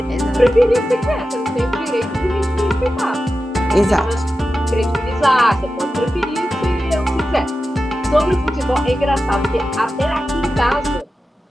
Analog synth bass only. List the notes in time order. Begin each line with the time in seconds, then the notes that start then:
Already playing: A#1
2.14 D2
3.55 C2
3.83 D2
4.39 D2
6.63 C2
8.04 A1
8.32 C2
8.88 A#1
10.28 F1
10.84 F1